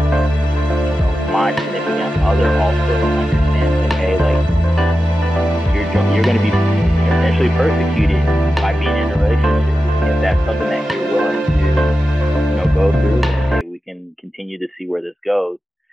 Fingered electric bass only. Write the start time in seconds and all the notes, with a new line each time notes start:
Already playing: D2
2.16 D2
3.32 D2
4.19 D2
4.49 E2
5.95 G2
6.53 G2
6.82 E2
7.99 D2
9.15 D2
11.48 D2
12.65 D2
12.94 C2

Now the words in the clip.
you know, my significant other also understands like, hey, like you're you're going to be essentially persecuted by being in a relationship with me. If that's something that you're willing to you know, go through, then hey, we can continue to see where this goes.